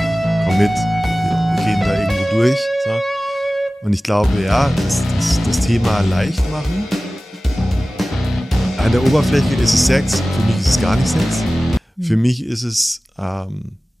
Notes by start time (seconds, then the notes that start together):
Already playing: A1 A2 E3
0.00 E5
0.23 A1 A2 E3
0.49 A1 A2 E3 F#5, snare, open hi-hat
0.76 A1 A2 E3
1.03 A1 A2 E3 F#5, kick, open hi-hat
1.31 A1 A2 E3
1.56 A1 A2 E3, snare, open hi-hat
1.82 A2 E3 E5, kick, snare
1.97 kick
2.10 C#5, kick, crash
4.23 B0 B1 F#2, kick, crash
4.36 muted distorted electric guitar stroke, muted picked electric bass stroke
4.49 E1 E2 B2 E3, kick, crash
4.76 B0 B1 F#2, snare, crash
4.90 B0 B1 F#2 B2
5.04 crash
5.17 A1 A2 E3 A3, snare
5.30 kick, crash
5.44 E1 E2 B2
5.57 B1 F#2, kick, crash
5.84 F#1 F#2 C#3 F#3, snare, crash
6.11 crash
6.37 kick, crash
6.65 kick, crash
6.91 snare, crash
7.18 crash
7.33 snare
7.44 kick, crash
7.58 B0 B1 F#2
7.71 kick, crash
7.98 muted distorted electric guitar stroke, muted picked electric bass stroke, snare, crash
8.11 B0 B1 F#2 B2
8.24 crash
8.39 muted distorted electric guitar stroke, muted picked electric bass stroke
8.51 B0 B1 F#2, kick, crash
8.65 muted picked electric bass stroke, muted distorted electric guitar stroke, muted overdriven electric guitar stroke
8.78 E1 E2 B2 E3, kick, crash
9.05 B0 B1 F#2, snare, crash
9.18 B0 B1 F#2 B2
9.32 crash
9.46 A1 A2 E3 A3
9.58 kick, crash
9.72 E1 E2 B2
9.85 B0 B1 F#2, kick, crash
10.12 F#1 F#2 C#3 F#3, snare, crash
10.40 crash
10.65 E1 E2 B2, kick, crash
10.78 D1 D2 A2
10.92 B0 B1 F#2, kick, crash
11.05 E1 E2 B2
11.19 A1 A2 E3 A3, snare, crash
11.45 E1 E2 B2 E3, crash
11.72 B0 B1 F#2 B2, kick, crash